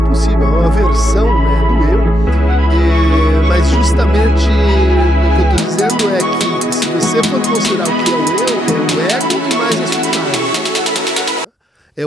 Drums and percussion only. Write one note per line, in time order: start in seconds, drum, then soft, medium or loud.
5.58 snare soft
5.58 closed hi-hat medium
5.79 closed hi-hat medium
5.90 closed hi-hat medium
5.99 snare medium
5.99 closed hi-hat medium
6.20 closed hi-hat medium
6.41 snare soft
6.41 closed hi-hat medium
6.61 closed hi-hat medium
6.72 closed hi-hat medium
6.82 snare medium
6.82 closed hi-hat medium
7.03 closed hi-hat medium
7.23 snare medium
7.23 closed hi-hat medium
7.44 closed hi-hat medium
7.55 closed hi-hat medium
7.65 snare medium
7.65 closed hi-hat medium
7.85 closed hi-hat medium
8.06 snare medium
8.06 closed hi-hat medium
8.27 closed hi-hat medium
8.38 closed hi-hat medium
8.47 snare medium
8.47 closed hi-hat medium
8.68 closed hi-hat medium
8.89 snare medium
8.89 closed hi-hat medium
9.10 snare medium
9.10 closed hi-hat medium
9.21 closed hi-hat medium
9.30 snare medium
9.30 closed hi-hat medium
9.51 snare medium
9.51 closed hi-hat medium
9.72 snare medium
9.72 closed hi-hat medium
9.92 snare medium
9.92 closed hi-hat medium
10.03 closed hi-hat medium
10.13 snare medium
10.13 closed hi-hat medium
10.34 snare medium
10.34 closed hi-hat medium
10.54 snare medium
10.54 closed hi-hat medium
10.65 snare medium
10.75 snare medium
10.75 closed hi-hat medium
10.86 snare medium
10.86 closed hi-hat medium
10.96 snare loud
10.96 closed hi-hat medium
11.07 snare medium
11.16 snare loud
11.16 closed hi-hat medium
11.27 snare medium